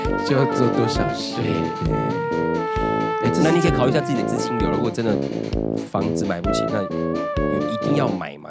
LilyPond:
<<
  \new Staff \with { instrumentName = "Flugelhorn" } { \time 2/4 \tempo 4 = 131 bes'8 cis''16 bes'16 a'8 g'16 a'16 | f'8 r16 g'16 a'4 | r2 | r2 |
r2 | r2 | r2 | r2 |
r2 | }
  \new Staff \with { instrumentName = "Trumpet" } { \time 2/4 bes'8 cis''16 bes'16 a'8 g'16 a'16 | f'8 r16 g'16 a'4 | a'8 bes'4 a'8~ | a'4. g'8~ |
g'8 f'4 a'8~ | a'8 r4. | r2 | e''8 d''8 cis''8 d''8 |
cis''8 d''4 r8 | }
  \new Staff \with { instrumentName = "Euphonium" } { \time 2/4 d'2 | cis'4. r8 | r8 cis'8 r8 cis'8 | r8 cis'8 r8 cis'8 |
r8 d'8 r8 d'8 | r8 d'8 r8 d'8 | r8 cis'8 r8 cis'8 | r8 cis'8 r8 cis'8 |
r8 d'8 r8 d'8 | }
  \new Staff \with { instrumentName = "Trombone" } { \clef bass \time 2/4 bes2 | a4. r8 | r8 e8 r8 e8 | r8 e8 r8 e8 |
r8 f8 r8 f8 | r8 f8 r8 f8 | r8 e8 r8 e8 | r8 e8 r8 e8 |
r8 f8 r8 f8 | }
  \new Staff \with { instrumentName = "Tuba" } { \clef bass \time 2/4 g,,8 r8 g,,4 | a,,8 r8 e,4 | a,,4 e,4 | a,,4 e,4 |
d,4 a,,4 | d,4 cis,8 a,,8 | a,,4 e,4 | a,,4 e,4 |
d,4 a,,4 | }
  \new DrumStaff \with { instrumentName = "Drums" } \drummode { \time 2/4 bd16 sn16 sn8 sn16 sn16 sn8 | bd16 sn16 sn16 sn16 sn16 sn16 sn16 sn16 | bd8 sn8 sn8 sn8 | bd8 sn8 sn8 sn8 |
bd8 sn8 sn8 sn8 | bd16 sn16 sn16 sn16 sn16 sn16 sn16 sn16 | bd8 sn8 sn8 sn8 | bd8 sn8 sn8 sn8 |
bd8 sn8 sn8 sn8 | }
>>